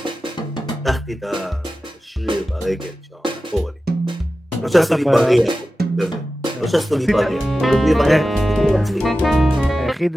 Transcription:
0.05 snare
0.24 snare
0.37 mid tom
0.56 mid tom
0.68 hi-hat pedal, mid tom
0.88 kick
1.32 snare
1.52 kick
1.64 snare, hi-hat pedal
1.84 snare
2.16 kick
2.28 snare
2.48 kick
2.60 hi-hat pedal, mid tom
2.80 snare
3.25 snare
3.44 snare
3.56 kick, hi-hat pedal
3.87 high tom
4.07 snare
4.20 kick
4.52 floor tom, hi-hat pedal
4.71 snare
5.16 snare
5.35 snare
5.48 snare, hi-hat pedal
5.80 high tom
6.00 snare
6.12 mid tom
6.44 snare, hi-hat pedal
6.63 floor tom
6.77 snare
6.95 floor tom
7.08 upright bass A#1, trombone G#2, tenor saxophone G#3, ride
7.29 trombone C#3, tenor saxophone C#4
7.40 upright bass C2, hi-hat pedal, ride
7.60 trombone C3, upright piano F3 A#3 D#4 G#4 C5, tenor saxophone C4, ride
7.72 upright bass C#2, ride
7.94 trombone A#2, tenor saxophone A#3
8.05 upright bass A#1, trombone G#2, upright piano F3 A#3 D#4 G#4 C5, tenor saxophone G#3, ride
8.24 muted upright bass stroke
8.35 upright bass G1, hi-hat pedal, ride
8.56 upright piano F3 A#3 D#4 G#4 D#5, ride
8.67 upright bass G#1, ride
9.00 upright bass A#1, trombone A#2, upright piano E3 A3 D4 G4 B4, ride
9.04 tenor saxophone A#3
9.19 trombone D#3, upright piano F3 A#3 D#4 G#4 C5, kick, ride
9.24 tenor saxophone D#4
9.31 upright bass C2, hi-hat pedal
9.50 snare, ride
9.55 trombone C#3, tenor saxophone C#4
9.63 upright bass D#2, trombone C#3, ride
9.68 tenor saxophone C#4
9.86 trombone C3, tenor saxophone C4

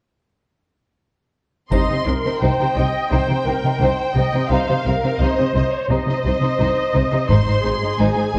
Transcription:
1.71 double bass section C2, cello section C3, violin section D#4 C5 C6, viola section D#5, taiko, triangle
1.89 cello section C3, violin section D#4 C5
2.06 double bass section C2, cello section C3, violin section D#4 C5, viola section A#4
2.25 cello section C3, violin section D#4 C5
2.41 double bass section C2, cello section C3, violin section D#4 C5 G5, viola section C5
2.59 cello section C3, violin section D#4 C5
2.75 double bass section C2, cello section C3, violin section D#4 C5, viola section D#5
3.09 double bass section C2, cello section C3, violin section D#4 C5 G5, viola section C5
3.29 cello section C3, violin section D#4 C5
3.45 double bass section C2, cello section C3, violin section D#4 C5, viola section A#4
3.63 cello section C3, violin section D#4 C5
3.80 double bass section C2, cello section C3, violin section D#4 C5, viola section C5
4.15 double bass section C2, cello section C3, violin section D#4 C5, viola section D#5
4.34 cello section C3, violin section D#4 C5
4.49 double bass section C2, cello section C3, violin section D#4 C5 F5, viola section C5
4.68 cello section C3, violin section D#4 C5
4.85 double bass section C2, cello section C3, violin section D#4 C5, viola section A#4
5.03 cello section C3, violin section D#4 C5
5.18 double bass section C2, cello section C3, violin section D#4 C5 D#5, viola section C5
5.38 cello section C3, violin section D#4 C5
5.55 double bass section C2, cello section C3, violin section D#4 C5 D#5
5.72 violin section C#5
5.90 double bass section C2, cello section C3, violin section D#4 C5, viola section D#5
6.07 cello section C3, violin section D#4 C5
6.25 double bass section C2, cello section C3, violin section D#4 C5, viola section D#5
6.42 cello section C3, violin section D#4 C5
6.59 double bass section C2, cello section C3, violin section D#4 C5
6.94 double bass section C2, cello section C3, violin section D#4 C5
7.12 cello section C3, violin section D#4 C5
7.29 double bass section G#1, cello section G#2, violin section D#4 C5 C6, viola section C5, taiko
7.47 cello section G#2, violin section D#4 C5
7.64 double bass section G#1, cello section G#2, violin section D#4 C5, viola section G#4
7.82 cello section G#2, violin section D#4 C5
7.98 double bass section G#1, cello section G#2, violin section D#4 C5 G#5
8.16 cello section G#2, violin section D#4 C5
8.34 double bass section G#1, cello section G#2, violin section D#4 C5, taiko

